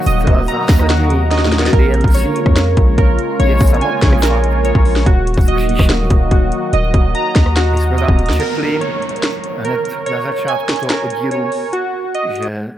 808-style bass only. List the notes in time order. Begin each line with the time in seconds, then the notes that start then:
0.06 D#1
0.27 D#1
0.69 D#2
1.73 A#1
2.04 A#1
2.46 F2
2.77 A#1
2.98 A#1
3.40 A#1
3.61 A#1
4.02 A#1
4.75 A#1
5.06 D#1
5.38 D#1
5.79 D#1
6.10 D#1
6.31 D#1
6.73 D#1
6.94 D#1
7.36 D#2
8.08 D#1
8.29 D#2